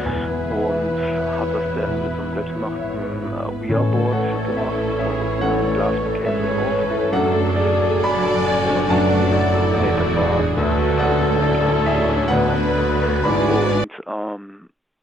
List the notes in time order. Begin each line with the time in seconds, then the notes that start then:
0.04 E1 E2 E3 B3 E4 G#4 B4 E5 G#5
0.30 B3
0.52 B4
0.75 E4
0.96 C#5 E5
1.18 B4
1.42 E4
1.65 B3
1.86 B2 B3 E4 B4
2.10 B3
2.31 B4 C#5
2.55 E4
2.79 G#1 G#2 E5
3.02 B4
3.23 E4 B4
3.48 B3
3.67 A1 A2 E3 A3 C#4 E4 A4 C#5
3.92 A3
4.12 A4 B4 C#5 D5 F#5
4.35 A4
4.56 A4 E5
4.78 A4
4.98 G#4 C#5 E5
5.21 E4
5.41 E3 A3 C#4 A4 D5 F#5
5.63 A3
5.83 B4 C#5
6.06 A4
6.25 G#1 G#2 E3 C#4 G#4 A4 B4 C#5 E5
6.47 A4
6.68 A4 B4 C#5
6.90 E4
7.12 F#1 F#2 F#3 A3 D4 A4 D5 F#5
7.34 A3
7.56 G#4 D5
7.80 A4
8.02 D4 F#4 A4 D5 G#5 B5
8.25 A4
8.47 C#4 D5
8.68 D4
8.86 F#2 F#3 A3 D4 A4 B4 D5 A5
8.90 D4 D5 F#5
9.11 A3
9.32 E4 A4 D5
9.53 A4
9.72 E1 E2 F#4 A4 D5
9.95 A4
10.15 G#4 D5
10.38 D4
10.56 D2 F#3 A3 D4 F#4 A4 B4
10.79 A3
10.98 C#4 A4 D5 F#5
11.21 A4
11.42 E4 A4 D5
11.63 A4
11.84 G#4 C#5 D5 E5
12.09 D4
12.28 D2 F#3 B3 D4 B4 F#5
12.33 D5
12.54 B3
12.78 F#4 A4 D5
13.03 B4
13.23 G#1 G#2 E3 D4 E4 G#4 B4 D5 G#5 B5
13.50 B3
13.70 B4 D5